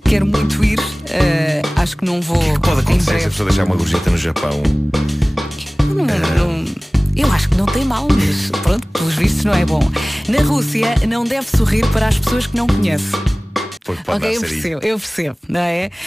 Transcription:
<<
  \new Staff \with { instrumentName = "Fingered electric bass" } { \clef bass \time 4/4 \key d \mixolydian \tempo 4 = 104 d,8 d,4. d2 | g,,8 g,,4. g,2 | d,8 d,4. d2 | g,,8 g,,4. g,2 |
d,8 d,4. d2 | g,,8 g,,4. g,2 | }
  \new DrumStaff \with { instrumentName = "Drums" } \drummode { \time 4/4 <hh bd>8 <hh ss>16 hh16 <hh bd>16 ss16 hh16 hh16 <hh bd ss>8 hh16 <hh ss>16 <hh bd>8 hh16 hh16 | <hh bd>8 <hh ss>16 hh16 <hh bd>16 ss16 hh16 hh16 <hh bd ss>8 hh16 <hh ss>16 <hh bd>8 <hh ss>16 hh16 | <hh bd>8 <hh ss>16 hh16 <hh bd>16 ss16 hh16 hh16 <hh bd ss>8 hh16 <hh ss>16 <hh bd>8 hh16 hh16 | <hh bd>8 <hh ss>16 hh16 <hh bd>16 ss16 hh16 hh16 <hh bd ss>8 hh16 <hh ss>16 <hh bd>8 <hh ss>16 hh16 |
<hh bd>8 <hh ss>16 hh16 <hh bd>16 ss16 hh16 hh16 <hh bd ss>8 hh16 <hh ss>16 <hh bd>8 hh16 hh16 | <hh bd>8 <hh ss>16 hh16 <hh bd>16 ss16 hh16 hh16 <hh bd ss>8 hh16 <hh ss>16 <hh bd>8 <hh ss>16 hh16 | }
>>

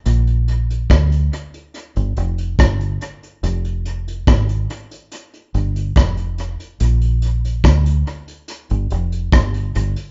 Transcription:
<<
  \new Staff \with { instrumentName = "Fingered electric bass" } { \clef bass \time 4/4 \key f \dorian \tempo 4 = 71 bes,,4 d,8 r8. g,,16 f,,8 g,,8 r8 | f,,4 aes,,8 r4 g,,8 f,,8. r16 | bes,,4 d,8 r8. g,,16 f,,8 g,,8 g,,16 r16 | }
  \new DrumStaff \with { instrumentName = "Drums" } \drummode { \time 4/4 hh16 hh16 hh16 hh16 <hh bd ss>16 hh16 hh16 hh16 hh16 hh16 hh16 hh16 <hh bd ss>16 hh16 hh16 hh16 | hh16 hh16 hh16 hh16 <hh bd ss>16 hh16 hh16 hh16 hh16 hh16 hh16 hh16 <hh bd ss>16 hh16 hh16 hh16 | hh16 hh16 hh16 hh16 <hh bd ss>16 hh16 hh16 hh16 hh16 hh16 hh16 hh16 <hh bd ss>16 hh16 hh16 hh16 | }
>>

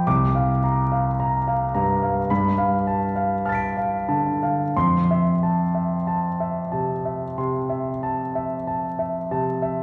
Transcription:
<<
  \new Staff \with { instrumentName = "Grand piano" } { \time 4/4 \key g \mixolydian \tempo 4 = 47 << { d'''8 r4. b''8 r8 <f''' a''' b''' d''''>4 | c'''8 r2. r8 | } \\ { r16 f''16 bes''16 f''16 bes''16 f''16 bes''16 f''16 r16 f''16 a''16 f''16 a''16 f''16 a''16 f''16 | r16 e''16 a''16 e''16 a''16 e''16 a''16 e''16 c'''16 e''16 a''16 e''16 a''16 e''16 a''16 e''16 | } >> }
  \new Staff \with { instrumentName = "Grand piano" } { \clef bass \time 4/4 \key g \mixolydian c,4. g,8 g,4. d8 | f,4. c8 c8 r4 c8 | }
>>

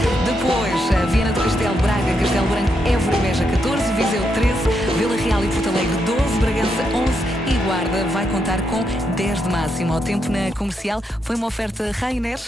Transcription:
<<
  \new Staff \with { instrumentName = "Upright piano" } { \time 4/4 \key e \major \tempo 4 = 136 <ais' b'>8 e''8 g''8 b''8 e'''4 <dis''' e'''>4~ | <dis''' e'''>2 r4 <fis'' g''>4 | r8 e''8 g''8 e''8 b'8 a'4.~ | a'8 r2. r8 |
r1 | r1 | }
  \new Staff \with { instrumentName = "Overdriven electric guitar" } { \clef bass \time 4/4 \key e \major <e, b, e gis b e'>8 <e, b, e gis b e'>8 <e, b, e gis b e'>8 <e, b, e gis b e'>8 <e, b, e gis b e'>8 <e, b, e gis b e'>8 <e, b, e gis b e'>8 <e, b, e gis b e'>8 | <e, b, e gis b e'>8 <e, b, e gis b e'>8 <e, b, e gis b e'>8 <e, b, e gis b e'>8 <e, b, e gis b e'>8 <e, b, e gis b e'>8 <e, b, e gis b e'>8 <e, b, e gis b e'>8 | <a, e a cis' e'>8 <a, e a cis' e'>8 <a, e a cis' e'>8 <a, e a cis' e'>8 <a, e a cis' e'>8 <a, e a cis' e'>8 <a, e a cis' e'>8 <a, e a cis' e'>8 | <a, e a cis' e'>8 <a, e a cis' e'>8 <a, e a cis' e'>8 <a, e a cis' e'>8 <a, e a cis' e'>8 <a, e a cis' e'>8 <a, e a cis' e'>8 <a, e a cis' e'>8 |
<e, b, e gis b e'>8 r8 <e, b, e gis b e'>2.~ | <e, b, e gis b e'>1 | }
  \new Staff \with { instrumentName = "Picked electric bass" } { \clef bass \time 4/4 \key e \major e,,8 r4. e,,16 r16 cis,8 r16 gis,,16 e,,16 r16 | b,,2 e,,4 e,,4 | r1 | r1 |
r1 | r1 | }
  \new DrumStaff \with { instrumentName = "Drums" } \drummode { \time 4/4 <cymc bd>8 hho8 <hho sn>8 hho8 <hho bd>8 <hho bd>8 <hho sn>8 hho8 | <hho bd>8 hho8 <hho sn>8 hho8 <hho bd>8 <hho bd>8 <hho sn>8 hho8 | <hho bd>8 hho8 <hho sn>8 hho8 <hho bd>8 <hho bd>8 <hho sn>8 hho8 | <hho bd>8 hho8 <hho sn>8 hho8 <hho bd>16 sn16 <hho bd>8 <hho sn>8 hho8 |
<bd cymr>4 <bd cymr>4 r4 r4 | r4 r4 r4 r4 | }
>>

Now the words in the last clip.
depois eh, Viana do Castelo, Braga, Castelo Branco, Évora e Beja 14, Viseu 13, Vila Real e Porto Alegre 12, Bragança 11 e Guarda vai contar com 10 de máximo. O tempo na comercial foi uma oferta Rainer.